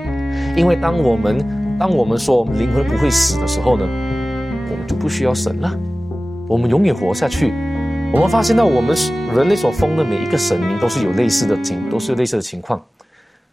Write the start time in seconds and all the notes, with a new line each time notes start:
0.05 C#2 C#3 C#4
0.45 C#3
0.85 C#3
0.90 A#3
1.25 C#3
1.32 G#3
1.65 C#3
2.06 C#3
2.47 C2 C3
2.52 C4
2.88 G3
2.92 E4
3.29 C3
3.33 D4
3.69 G3
3.74 C4
4.10 C3
4.51 G3 A#3
4.89 F2 F3 G#3
5.31 F3
5.71 F3
6.11 F3
6.53 F3
6.93 F3 B3
7.33 D#2 D#3 C#4
7.75 A#3
8.15 D#3 A#3 F4
8.57 A#3 F#4
8.99 D#3
9.40 A#3 F#4
9.79 G2 G3 F4
10.20 G3
10.61 G3 E4
11.00 G3
11.04 C#4
11.41 G3
11.82 G3
11.86 A3